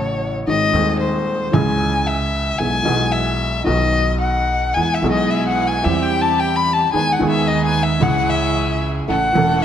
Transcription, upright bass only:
Already playing: A1
0.47 G#1
0.73 D#2
1.53 C#2
2.60 B1
2.87 B1
3.68 B1
4.76 E2
5.02 B1
5.85 E2
6.94 D#2
7.21 D#2
8.01 C#2
9.08 A1
9.35 E1

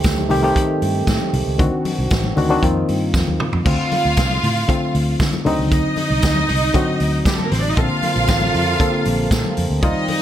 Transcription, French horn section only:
Already playing: D#3 A3 C4 G4
1.60 C4 D4 F#4
2.62 A#3 F4
7.76 C3 A#3 C4 A4
9.82 D#3 G3 F4

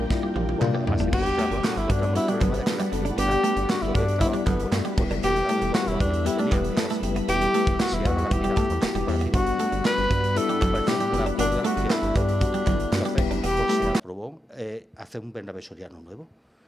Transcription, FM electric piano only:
Already playing: G3 A#3 D4 F4 G4
0.10 G3 A#3 D4 E4
0.35 G3 A#3 D4 G4
0.61 G3 A#3 D4 F4
0.86 G3 A#3 D4 E4
1.12 G3 B3 D4 F#4
1.38 G3 B3 D4 F#4
1.64 G3 B3 D4 A4
1.89 G3 B3 D4 F#4
2.15 G3 B3 D4 F#4
2.41 G3 B3 D4 A4
2.66 G3 B3 D4 F#4
2.92 G3 B3 D4 A4
3.17 G3 B3 D4 G4
3.43 G3 B3 D4 G4
3.69 G3 B3 D4 F#4
3.94 G3 B3 D4 F#4
4.20 G3 B3 D4 E4
4.46 G3 B3 D4 A4
4.72 G3 B3 D4 F#4
4.97 G3 B3 E4 G4
5.49 G3 B3 E4 A4
5.74 G3 B3 E4 G4
6.00 G3 B3 E4 G4
6.25 G3 B3 E4 G4
6.51 G3 B3 E4 G4
6.76 G3 B3 E4 A4
7.02 G3 B3 E4 G4
7.28 G3 B3 E4 G4
7.54 G3 B3 E4 G4
7.79 G3 B3 E4 F#4
8.04 G3 B3 E4 G4
8.30 G3 B3 E4 G4
8.56 G3 B3 E4 A4
8.82 G3 B3 E4 F#4
9.07 G3 B3 E4 G4
9.33 G3 B3 D4 F#4
9.58 G3 B3 D4 F#4
9.84 G3 B3 D4 F#4
10.10 G3 B3 D4 F#4
10.35 G3 B3 D4 E4
10.60 G3 B3 D4 F#4
10.86 G3 B3 D4 E4
11.12 G3 B3 D4 F#4
11.38 G3 B3 D4 F#4
11.64 G3 B3 D4 F#4
11.89 G3 B3 D4 A4
12.15 G3 B3 D4 G4
12.41 G3 B3 D4 F#4
12.66 G3 B3 D4 E4
12.92 G3 B3 D4 F#4
13.18 G3 B3 E4 G4
13.68 G3 B3 E4 G4
13.95 G3 B3 E4 G4

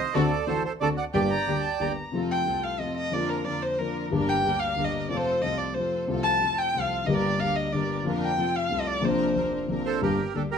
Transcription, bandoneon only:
Already playing: D#5
0.00 C5
0.13 A4 D5
0.47 A4 C5
0.65 A4 C5
0.81 A4 D5
0.97 D5 F#5
1.13 D5 G5
9.85 A4 C5
10.02 G4 A#4
10.35 D4 A4
10.51 G4 A#4

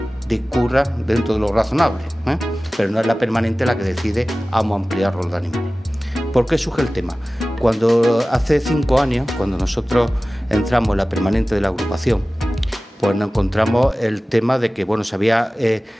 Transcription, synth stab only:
0.53 B3 D#4 F#4 A#4
1.15 B3 D#4 E4 G#4
1.78 B3 D#4 E4 G#4
2.40 B3 D#4 E4 G#4
3.03 B3 D#4 E4 G#4
3.65 A#3 C#4 E4 F#4
4.28 A#3 C#4 E4 F#4
4.90 A#3 C#4 E4 F#4
5.53 A#3 C#4 E4 F#4
6.15 B3 C#4 E4 G#4
6.78 B3 C#4 E4 G#4
7.40 B3 C#4 E4 G#4
8.03 B3 C#4 E4 G#4
8.65 B3 D#4 F#4 A#4
9.28 B3 D#4 F#4 A#4
9.90 B3 D#4 F#4 A#4
10.53 B3 D#4 F#4 A#4
11.15 B3 D#4 E4 G#4
11.78 B3 D#4 E4 G#4
12.40 B3 D#4 E4 G#4
13.03 B3 D#4 E4 G#4
13.65 A#3 C#4 E4 F#4

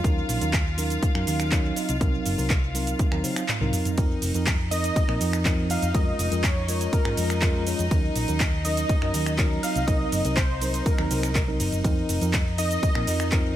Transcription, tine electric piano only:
0.04 F#3 C#4 D#4 A#4
0.41 F#3 C#4 D#4 A#4
0.77 F#3 C#4 D#4 A#4
1.14 F#3 C#4 D#4 A#4
1.51 F#3 C#4 D#4 A#4
1.76 F#3 C4 D#4 D#5
2.00 F#3 C4 D#4 A#4
2.37 F#3 C4 D#4 A#4
2.74 F#3 C4 D#4 A#4
3.11 F#3 C4 D#4 A#4
3.23 F#3 C4 D#4
3.60 F#3 C4 D#4 A#4
3.97 F3 C4 D#4 A#4
4.34 F3 C4 D#4 A#4
4.71 F3 C4 D#4 A#4
5.08 F3 C4 D#4 A#4
5.45 F3 C4 D#4 A#4
5.69 F3 C4 D#4 D#5
5.94 G#3 C#4 F4 A#4
6.31 G#3 C#4 F4 A#4
6.68 G#3 C#4 F4 A#4
7.05 G#3 C#4 F4 A#4
7.42 G#3 C#4 F4 A#4
7.66 G#3 C#4 F4 C#5
7.91 F#3 C#4 D#4 A#4
8.28 F#3 C#4 D#4 A#4
8.65 F#3 C#4 D#4 A#4
9.01 F#3 C#4 D#4 A#4
9.38 F#3 C#4 D#4 A#4
9.63 F#3 C4 D#4 D#5
9.87 F#3 C4 D#4 A#4
10.25 F#3 C4 D#4 A#4
10.61 F#3 C4 D#4 A#4
10.98 F#3 C4 D#4 A#4
11.10 F#3 C4 D#4 C5
11.47 F#3 C4 D#4 A#4
11.84 F3 C4 D#4 A#4
12.21 F3 C4 D#4 A#4
12.58 F3 C4 D#4 A#4
12.95 F3 C4 D#4 A#4
13.32 F3 C4 D#4 A#4

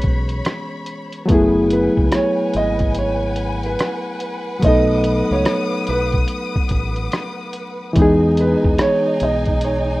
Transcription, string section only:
Already playing: C#5 B5
1.28 B4 F#5 G#5
4.63 D#6
7.96 D#4 G#5

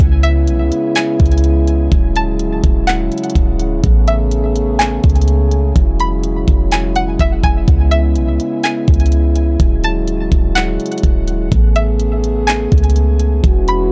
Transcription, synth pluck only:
0.23 E5
0.96 G#5
2.16 A5
2.87 F#5
4.08 E5
4.79 G#5
6.00 B5
6.72 G#5
6.96 F#5
7.20 E5
7.44 G#5
7.91 E5
8.64 G#5
9.84 A5
10.55 F#5
11.76 E5
12.47 G#5
13.68 B5

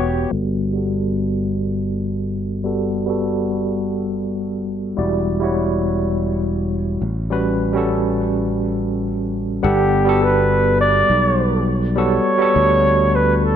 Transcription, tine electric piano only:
Already playing: B3 F#4 G4 B4 C#5 F#5
0.31 G3 B3 F#4
0.73 G3 B3 F#4 A4
2.64 G3 B3 F#4 A4
3.06 G3 B3 F#4
3.10 A4
4.97 G3 E4 F#4 D5
5.40 G3 E4 F#4
5.44 C#5
7.30 G3 C#4 F#4 B4
7.73 G3 C#4 F#4
7.77 A4
9.62 G3 B3 A4 F#5
10.05 G3 B3 F#4
10.09 A4
11.96 G3 B3 F#4 A4
12.38 G3 B3 F#4 A4

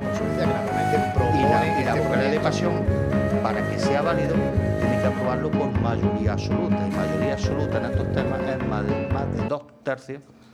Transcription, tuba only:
0.17 D#2
0.67 G#1
1.18 G#1
1.86 D#2
2.37 G#1
2.87 C#2
3.55 G#1
4.06 C#2
4.57 G#1
5.24 D#2
5.74 G#1
6.25 G#1
6.92 D#2
7.43 G#1
7.93 F#1
8.60 C#2
9.11 F#1

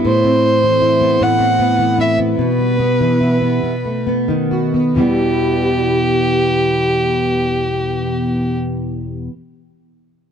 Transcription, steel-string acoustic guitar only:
Already playing: E3 G3 B3 E4
0.05 A2
0.24 C4
0.64 E3
0.81 E4
1.01 B3
1.21 A2
1.39 C4
1.59 B3
1.79 E3
1.98 E4
2.19 B3
2.39 B2
2.58 G3
2.79 B3
3.00 E3
3.20 E4
3.41 B3
3.63 B2
3.85 A3
4.07 B3
4.28 D#3
4.51 F#4
4.74 B3
4.95 E2 B2 E3
4.99 G3 B3

